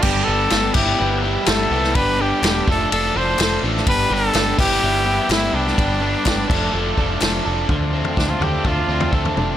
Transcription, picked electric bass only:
X:1
M:4/4
L:1/8
Q:1/4=125
K:Ddor
V:1 name="Picked electric bass" clef=bass
G,,, G,,, G,,, G,,, G,,,2 G,,, C,, | G,,,2 E,,, F,,, F,,, F,,, F,,, A,,, | G,,, G,,, G,,, G,,, G,,,2 G,,, C,, | G,,,2 G,,, F,,, F,,, F,,, F,,, F,,, |
D,,2 D,, D,, D,, D,, D,, F,,, |]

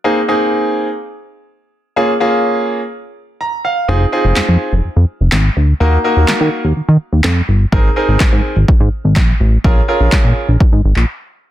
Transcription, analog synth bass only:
X:1
M:4/4
L:1/16
Q:1/4=125
K:Bbm
V:1 name="Analog synth bass" clef=bass
z16 | z16 | F,,,2 z F,,, F,, F,, z F,,, F,, F,, z F,,, A,,,2 =D,,2 | E,,2 z E,, E, E, z E,, E, E, z E,, F,,2 =G,,,2 |
A,,,2 z A,,, A,, A,, z A,,, A,, A,, z A,,, B,,,2 =A,,,2 | B,,,2 z B,,, B,, B,, z B,,, z A,, A,,, B,,, z4 |]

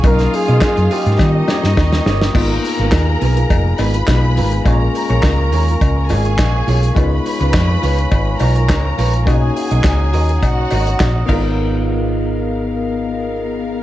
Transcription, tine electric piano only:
X:1
M:4/4
L:1/8
Q:1/4=104
K:G#dor
V:1 name="Tine electric piano"
[F,A,CD]4 [=G,A,CE]4 | [A,B,DE]6 [G,B,DE]2 | [G,A,CE]8 | [G,B,DE]8 |
[A,CDF]6- [A,CDF] [B,DEA]- | [B,DEA]8 |]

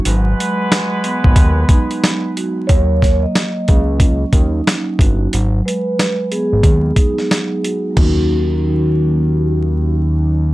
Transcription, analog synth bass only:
X:1
M:4/4
L:1/16
Q:"Swing 16ths" 1/4=91
K:Ebm
V:1 name="Analog synth bass" clef=bass
A,,,2 z4 z A,,, E,,2 z6 | E,,4 z2 D,,4 E,,2 z2 =G,,,2 | A,,,2 z4 z A,,, E,,2 z6 | E,,16 |]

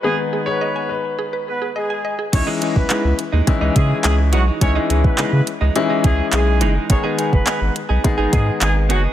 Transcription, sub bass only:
X:1
M:4/4
L:1/16
Q:1/4=105
K:C#m
V:1 name="Sub bass" clef=bass
z16 | C,, z2 B,,, z C,, z D,, z C,, C,2 C,,2 B,,,2 | C,,2 C,,2 C, C, z C,, z2 C,,2 B,,,2 F,,,2 | G,,, z2 F,,, z G,,, z B,,, z G,,, G,,2 G,,,2 F,,,2 |]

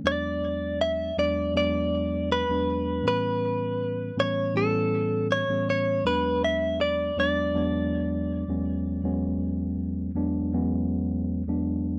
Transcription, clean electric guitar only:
X:1
M:4/4
L:1/8
Q:"Swing 16ths" 1/4=80
K:Emix
V:1 name="Clean electric guitar"
d2 e d d2 B2 | B3 c A2 c c | B e d d4 z | z8 |]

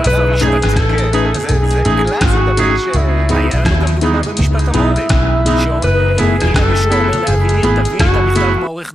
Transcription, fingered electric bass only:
X:1
M:4/4
L:1/16
Q:"Swing 16ths" 1/4=83
K:Bmix
V:1 name="Fingered electric bass" clef=bass
B,,,3 G,,, A,,,3 z B,,,2 A,,, z G,,,3 z | C,,3 B,,, D,,3 z C,,2 B,,, z B,,,4 | F,,,3 E,,, F,,,3 z F,,,2 G,,, z F,,,3 z |]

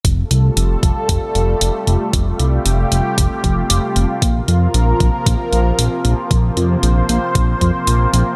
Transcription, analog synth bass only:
X:1
M:4/4
L:1/8
Q:1/4=115
K:Fmix
V:1 name="Analog synth bass" clef=bass
F,,, C,, F,,, F,,, F,,, F,,, F,,, F,,, | F,,, C,, F,,, F,,, F,,, F,,, F,,, F,,, | B,,, F,, B,,, B,,, B,,, B,,, B,,, B,,, | B,,, F,, B,,, B,,, B,,, F,, B,,, B,,, |]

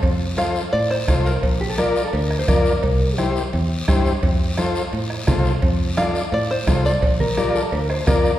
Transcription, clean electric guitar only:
X:1
M:4/4
L:1/16
Q:1/4=172
K:F
V:1 name="Clean electric guitar"
z16 | z2 G A B3 A B3 c B4- | B4 z12 | z16 |
z16 | z2 B2 G2 A2 B2 c2 B4 |]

